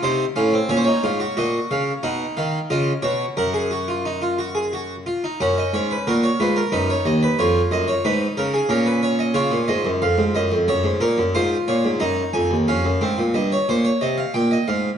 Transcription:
0.03 0.23 C3 medium
0.03 0.23 D#4 medium
0.03 0.24 C5 medium
0.36 0.57 A2 medium
0.36 0.52 C#4 medium
0.36 0.57 F5 medium
0.53 0.69 C4 medium
0.69 0.90 A#2 medium
0.69 0.86 C#4 medium
0.69 0.76 C#5 medium
0.77 0.84 C5 medium
0.84 1.03 D#4 medium
0.84 1.35 C#5 medium
1.03 1.24 G#2 medium
1.03 1.20 F4 medium
1.20 1.36 F#4 medium
1.37 1.58 A#2 medium
1.37 2.01 F#4 medium
1.37 1.58 D#5 medium
1.71 1.91 C#3 medium
1.71 1.91 F5 medium
2.03 2.24 B2 medium
2.03 2.68 D#4 medium
2.03 2.24 F#5 medium
2.37 2.58 D#3 medium
2.37 2.57 F5 medium
2.70 2.91 C#3 medium
2.70 2.91 F4 medium
2.70 2.91 D#5 medium
3.02 3.24 B2 medium
3.02 3.24 F#4 medium
3.02 3.23 C#5 medium
3.37 5.03 F#2 medium
3.37 3.53 A#4 medium
3.37 5.03 F#5 medium
3.54 3.70 G#4 medium
3.71 3.87 F#4 medium
3.88 4.04 F4 soft
4.05 4.21 D#4 medium
4.22 4.38 F4 medium
4.39 4.55 F#4 medium
4.55 4.72 G#4 medium
4.73 4.94 F#4 medium
5.06 5.23 F4 medium
5.24 5.40 D#4 soft
5.40 5.61 F#2 medium
5.40 6.06 C#4 medium
5.40 5.57 F#5 medium
5.58 5.74 D#5 medium
5.73 5.94 G#2 medium
5.73 5.90 C#5 medium
5.91 6.07 B4 soft
6.07 6.28 A#2 medium
6.07 6.28 F#4 medium
6.07 6.24 A#4 medium
6.23 6.40 C#5 medium
6.40 6.61 G#2 medium
6.40 6.61 F4 medium
6.40 6.57 B4 medium
6.56 6.73 A#4 medium
6.72 6.93 F#2 medium
6.72 7.37 D#4 medium
6.72 6.89 B4 medium
6.90 7.06 C#5 medium
7.05 7.26 D#2 medium
7.05 7.22 D#5 medium
7.23 7.39 B4 medium
7.39 7.60 F2 medium
7.39 8.03 F4 medium
7.39 7.60 C#5 medium
7.71 7.92 F#2 medium
7.71 7.88 D#5 medium
7.88 8.05 C#5 medium
8.05 8.26 G#2 medium
8.05 8.69 D#4 medium
8.05 8.25 B4 medium
8.37 8.58 C#3 medium
8.37 8.54 A#4 medium
8.54 8.70 G#4 medium
8.69 9.34 A#2 medium
8.69 9.34 C#4 medium
8.69 8.86 A#4 medium
8.86 9.03 B4 medium
9.03 9.19 C#5 medium
9.19 9.36 D#5 medium
9.34 9.51 C#3 medium
9.34 11.30 F4 medium
9.34 9.56 C#5 loud
9.52 9.69 A#2 medium
9.68 9.85 G#2 medium
9.68 9.89 D#5 loud
9.85 10.02 F#2 medium
10.02 10.19 F2 medium
10.02 10.23 F5 medium
10.18 10.35 G#2 medium
10.35 10.51 F#2 medium
10.35 10.56 D#5 medium
10.52 10.68 F2 medium
10.68 10.85 F#2 medium
10.68 10.89 C#5 loud
10.84 11.01 G#2 medium
11.01 11.17 A#2 medium
11.01 11.22 A#4 medium
11.18 11.34 F#2 medium
11.35 11.56 G#2 medium
11.35 11.99 F4 medium
11.35 11.55 C5 loud
11.68 11.84 A#2 medium
11.68 11.89 C#5 medium
11.85 12.01 G#2 medium
12.00 12.21 F#2 medium
12.00 12.65 D#4 medium
12.00 12.21 D#5 medium
12.33 12.50 F2 medium
12.33 12.54 G#5 medium
12.51 12.67 D#2 medium
12.68 12.84 F2 medium
12.68 12.89 C#4 medium
12.68 13.33 F5 medium
12.85 13.01 F#2 medium
13.01 13.18 G#2 medium
13.01 13.22 C4 medium
13.18 13.34 A#2 medium
13.34 13.55 G2 medium
13.34 13.51 D#5 medium
13.52 13.68 C#5 medium
13.69 13.89 A#2 medium
13.69 13.85 C5 medium
13.84 14.01 C#5 medium
14.01 14.22 C3 medium
14.01 14.18 D#5 medium
14.18 14.34 F5 medium
14.34 14.55 A#2 medium
14.34 14.51 G5 medium
14.51 14.67 D#5 medium
14.68 14.89 G#2 medium
14.68 14.88 F5 medium

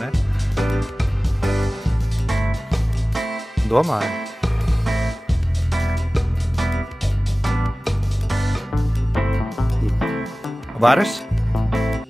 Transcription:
0.14 0.54 G1 medium
0.14 kick loud
0.14 closed hi-hat medium
0.39 closed hi-hat medium
0.57 0.80 A1 medium
0.57 0.79 G3 medium
0.57 0.73 B3 medium
0.57 0.79 B3 medium
0.57 0.73 D4 medium
0.57 0.80 D4 medium
0.57 0.74 G4 medium
0.57 0.74 B4 loud
0.57 cross-stick medium
0.57 closed hi-hat medium
0.82 0.89 G4 soft
0.82 0.89 B4 soft
0.82 closed hi-hat soft
1.00 1.40 G1 medium
1.00 kick loud
1.00 cross-stick loud
1.00 closed hi-hat medium
1.24 kick medium
1.24 closed hi-hat medium
1.42 1.66 G1 medium
1.42 1.65 G3 medium
1.42 1.59 B3 medium
1.42 1.65 B3 medium
1.42 1.59 D4 medium
1.42 1.66 D4 medium
1.42 1.59 G4 medium
1.42 1.60 B4 loud
1.42 open hi-hat medium
1.68 1.75 G4 soft
1.68 1.75 B4 soft
1.86 2.26 A1 medium
1.86 kick loud
1.86 closed hi-hat medium
2.11 closed hi-hat medium
2.29 2.52 G1 medium
2.29 2.51 A3 medium
2.29 2.51 C4 medium
2.29 2.51 E4 medium
2.29 closed hi-hat medium
2.54 closed hi-hat soft
2.72 3.11 A1 loud
2.72 kick loud
2.72 cross-stick loud
2.72 closed hi-hat medium
2.97 closed hi-hat soft
3.15 3.37 A3 medium
3.15 3.37 C4 medium
3.15 3.37 E4 medium
3.15 closed hi-hat medium
3.39 closed hi-hat soft
3.57 kick loud
3.57 closed hi-hat loud
3.83 closed hi-hat medium
4.00 4.22 A3 medium
4.00 4.23 C4 medium
4.00 4.23 E4 medium
4.00 cross-stick medium
4.00 closed hi-hat medium
4.26 closed hi-hat soft
4.43 5.07 A1 medium
4.43 kick loud
4.43 cross-stick loud
4.43 closed hi-hat medium
4.68 kick medium
4.68 closed hi-hat medium
4.86 5.08 A3 medium
4.86 5.09 C4 loud
4.86 5.09 E4 loud
4.86 open hi-hat medium
5.11 closed hi-hat soft
5.29 6.11 E1 loud
5.29 kick loud
5.29 closed hi-hat medium
5.55 closed hi-hat soft
5.72 5.94 G3 medium
5.72 5.94 B3 medium
5.72 5.95 E4 medium
5.72 closed hi-hat medium
5.97 closed hi-hat soft
6.15 6.79 E1 medium
6.15 kick loud
6.15 cross-stick loud
6.15 closed hi-hat medium
6.40 closed hi-hat soft
6.58 6.80 G3 medium
6.58 6.80 B3 medium
6.58 6.81 E4 medium
6.58 closed hi-hat medium
7.01 7.41 G1 loud
7.01 closed hi-hat medium
7.26 closed hi-hat medium
7.44 7.67 A1 medium
7.44 7.66 G3 medium
7.44 7.66 B3 medium
7.44 7.67 D4 medium
7.44 cross-stick medium
7.44 closed hi-hat medium
7.86 8.27 G1 medium
7.86 cross-stick loud
7.86 closed hi-hat medium
8.11 closed hi-hat medium
8.29 8.53 G1 medium
8.29 8.52 G3 medium
8.29 8.52 B3 medium
8.29 8.52 D4 medium
8.29 open hi-hat medium
8.54 cross-stick medium
8.54 closed hi-hat soft
8.73 9.12 A1 loud
8.73 8.88 D3 medium
9.15 9.39 G1 medium
9.15 9.31 C3 medium
9.15 9.38 A3 medium
9.15 9.32 C4 medium
9.15 9.38 C4 medium
9.15 9.32 E4 medium
9.15 9.38 E4 medium
9.15 9.32 A4 medium
9.15 9.32 C5 medium
9.40 9.52 A2 medium
9.58 9.98 A1 loud
9.58 9.74 C3 medium
10.01 10.17 E3 medium
10.01 10.23 A3 medium
10.01 10.18 C4 medium
10.01 10.23 C4 medium
10.01 10.18 E4 medium
10.01 10.24 E4 medium
10.01 10.18 A4 medium
10.01 10.18 C5 loud
10.44 10.60 D3 medium
10.69 muted clean electric guitar stroke soft
10.87 11.03 C3 medium
10.87 11.09 A3 medium
10.87 11.03 C4 loud
10.87 11.09 C4 medium
10.87 11.04 E4 medium
10.87 11.09 E4 medium
10.87 11.04 A4 medium
10.87 11.04 C5 loud
11.31 11.94 A1 medium
11.55 11.66 A2 medium
11.72 11.88 A2 medium
11.72 11.94 A3 medium
11.72 11.89 C4 medium
11.72 11.95 C4 medium
11.72 11.89 E4 medium
11.72 11.95 E4 medium
11.72 11.90 A4 medium
11.72 11.90 C5 medium
11.97 muted clean electric guitar stroke soft

